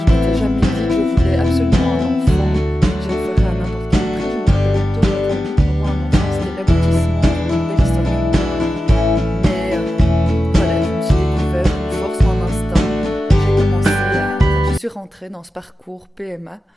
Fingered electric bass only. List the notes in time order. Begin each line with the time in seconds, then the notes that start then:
0.08 A1
1.17 E1
2.28 D2
3.38 A1
4.48 G1
5.58 D2
6.68 E1
7.79 B1
8.89 A1
10.00 E1
11.10 D2
12.21 A1
13.31 G1
14.41 D2